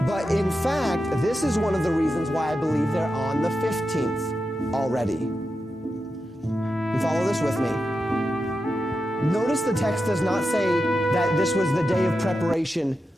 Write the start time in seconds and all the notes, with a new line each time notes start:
Already playing: E2 G#3 D4 E4 F4
0.26 E2 G4
0.84 A3 C4 E4
1.42 E2 G#4
2.04 B3 D4 F4
2.68 A2 A4
3.34 A3 C4 E4
3.97 A3 C4 E4
4.59 A3 C4 E4
5.20 A3 C4 E4
5.84 A3 C4 E4
6.43 A2 E4
7.00 A3 C4 E4
7.57 A3 C4 E4 G4
8.11 A3 C4 E4
8.65 A3 C4 E4 A4
9.20 A3 C4 E4
9.74 G#2 B4
10.30 B3 E4
10.83 B3 E4
11.38 B3 E4
11.92 A2 E4
12.49 A3 C4 E4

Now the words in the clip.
But in fact, this is one of the reasons why I believe they're on the 15th already. And follow this with me. Notice the text does not say that this was the day of preparation